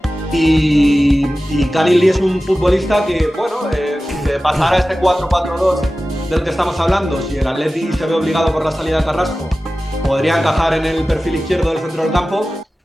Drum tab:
CC |x---------------|----------------|----------------|----------------|
HH |xxoxxxoxxxoxxxoo|xxoxxxoxxxoxxxox|xxoxxxoxxxoxxxoo|xxoxxxoxxooxxxox|
SH |xxxxxxxxxxxxxxxx|xxxxxxxxxxxxxxxx|xxxxxxxxxxxxxxxx|xxxxxxxxxxxxxxxx|
SD |----o-------o---|----o-------o---|----o-------o---|----o-------o---|
BD |o---o---o---o---|o---o---o---o---|o---o---o---o---|o---o---o---o---|

CC |----------------|----------------|
HH |xxoxxxoxxxoxxxoo|xxoxxxoxxxoxxxox|
SH |xxxxxxxxxxxxxxxx|xxxxxxxxxxxxxxxx|
SD |----o-------o---|----o-------o---|
BD |o---o---o---o---|o---o---o---o---|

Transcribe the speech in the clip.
Y, y Lee es un futbolista que, bueno, eh, si se pasara este 4-4-2 del que estamos hablando, si el Atleti se ve obligado por la salida de Carrasco, podría encajar en el perfil izquierdo del centro del campo,